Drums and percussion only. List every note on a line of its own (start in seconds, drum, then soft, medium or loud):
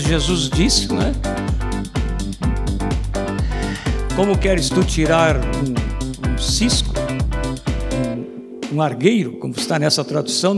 0.05 kick loud
0.05 snare loud
0.05 closed hi-hat medium
0.18 closed hi-hat soft
0.18 tambourine soft
0.29 open hi-hat loud
0.29 tambourine loud
0.42 closed hi-hat soft
0.42 tambourine soft
0.53 kick loud
0.53 closed hi-hat medium
0.53 tambourine medium
0.66 closed hi-hat soft
0.66 tambourine soft
0.76 open hi-hat loud
0.76 tambourine medium
0.90 closed hi-hat soft
0.90 tambourine soft
1.01 kick loud
1.01 snare loud
1.01 closed hi-hat medium
1.14 closed hi-hat soft
1.14 tambourine soft
1.23 open hi-hat medium
1.23 tambourine medium
1.37 closed hi-hat soft
1.37 tambourine soft
1.48 kick loud
1.48 closed hi-hat medium
1.48 tambourine medium
1.61 closed hi-hat soft
1.61 tambourine soft
1.72 open hi-hat loud
1.72 tambourine medium
1.85 closed hi-hat soft
1.85 tambourine soft
1.96 kick loud
1.96 snare loud
1.96 closed hi-hat medium
1.96 tambourine medium
2.09 closed hi-hat soft
2.09 tambourine soft
2.19 open hi-hat medium
2.19 tambourine medium
2.33 closed hi-hat soft
2.33 tambourine soft
2.43 kick loud
2.43 closed hi-hat medium
2.43 tambourine soft
2.56 closed hi-hat soft
2.56 tambourine soft
2.67 kick medium
2.67 open hi-hat loud
2.67 tambourine medium
2.80 closed hi-hat soft
2.80 tambourine soft
2.91 kick loud
2.91 snare loud
2.91 closed hi-hat medium
2.91 tambourine medium
3.04 closed hi-hat soft
3.04 tambourine soft
3.15 open hi-hat medium
3.15 tambourine medium
3.28 closed hi-hat soft
3.28 tambourine soft
3.39 kick loud
3.39 closed hi-hat medium
3.39 tambourine soft
3.52 closed hi-hat soft
3.52 tambourine soft
3.63 open hi-hat loud
3.63 tambourine medium
3.75 closed hi-hat soft
3.75 tambourine soft
3.86 kick loud
3.86 snare loud
3.86 closed hi-hat medium
3.86 tambourine soft
3.99 closed hi-hat soft
3.99 tambourine soft
4.10 open hi-hat medium
4.10 tambourine medium
4.23 closed hi-hat soft
4.23 tambourine soft
4.34 kick loud
4.34 closed hi-hat medium
4.34 tambourine soft
4.47 closed hi-hat soft
4.47 tambourine soft
4.58 open hi-hat loud
4.58 tambourine medium
4.71 closed hi-hat soft
4.71 tambourine soft
4.81 kick loud
4.81 snare loud
4.81 closed hi-hat medium
4.81 tambourine soft
4.94 closed hi-hat soft
4.94 tambourine soft
5.05 open hi-hat medium
5.05 tambourine medium
5.18 closed hi-hat soft
5.18 tambourine soft
5.29 kick loud
5.29 closed hi-hat medium
5.29 tambourine soft
5.42 closed hi-hat soft
5.42 tambourine soft
5.53 open hi-hat loud
5.53 tambourine medium
5.65 closed hi-hat soft
5.65 tambourine soft
5.77 kick loud
5.77 snare loud
5.77 closed hi-hat medium
5.77 tambourine soft
5.90 closed hi-hat soft
5.90 tambourine soft
6.01 open hi-hat medium
6.01 tambourine medium
6.14 closed hi-hat soft
6.14 tambourine soft
6.24 kick loud
6.24 closed hi-hat medium
6.24 tambourine soft
6.37 closed hi-hat soft
6.37 tambourine soft
6.48 kick medium
6.48 open hi-hat loud
6.48 tambourine medium
6.61 closed hi-hat soft
6.61 tambourine soft
6.72 kick loud
6.72 snare loud
6.72 closed hi-hat medium
6.72 tambourine medium
6.85 closed hi-hat soft
6.85 tambourine soft
6.96 snare soft
6.96 open hi-hat medium
6.96 tambourine medium
7.08 closed hi-hat soft
7.08 tambourine soft
7.20 kick loud
7.20 closed hi-hat medium
7.20 tambourine medium
7.33 closed hi-hat soft
7.33 tambourine soft
7.43 open hi-hat loud
7.43 tambourine medium
7.57 closed hi-hat soft
7.57 tambourine soft
7.67 kick loud
7.67 snare loud
7.67 closed hi-hat medium
7.67 tambourine soft
7.80 closed hi-hat soft
7.80 tambourine soft
7.91 open hi-hat medium
7.91 tambourine loud
8.04 closed hi-hat soft
8.04 tambourine soft
8.39 tambourine medium
8.63 snare loud
9.58 snare loud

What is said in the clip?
Jesus disse, né? Como queres tu tirar um, um cisco, um, um argueiro, como está nessa tradução,